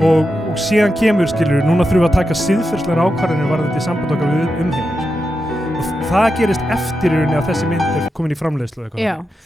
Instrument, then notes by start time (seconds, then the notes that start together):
grand piano
Already playing: G#2 B4
0.01 E5
0.10 B3
0.28 G#3 D#5
0.46 B3
0.54 E5
0.81 B3 E4
0.99 G#3
1.07 E5
1.16 B3
1.33 A2 C#5
1.60 F#5
1.69 C#4
1.85 E3 E5
2.04 C#4
2.12 F#5
2.39 C#4 E4
2.57 E3
2.66 F#5
2.74 C#4
2.92 B2 B4
3.18 F#5
3.27 B3
3.44 F#3 E5
3.61 B3
3.70 F#5
3.96 B3 D#4
4.13 F#3
4.22 F#5
4.30 B3
4.47 D#2 B4
4.72 A5
4.81 B3
4.98 D#3 G5
5.14 B3
5.23 A5
5.49 B3 F#4
5.66 D#3
5.74 A5
5.83 B3
6.00 E2 B4
6.24 G5
6.34 B3
6.51 B2 F#5
6.67 B3
6.75 G5
7.03 B3 E4
7.20 B2
7.28 G5
7.37 B3
7.53 G2 B4
7.80 G5
7.87 B3
8.05 G3 F#5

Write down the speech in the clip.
og, og síðan kemur, skilur, núna þurfum við að taka siðferðslegar ákvarðanir varðandi samband okkar við umheiminn, sko og það gerist eftir í rauninni að þessi mynd er komin í framleiðslu eða eitthvað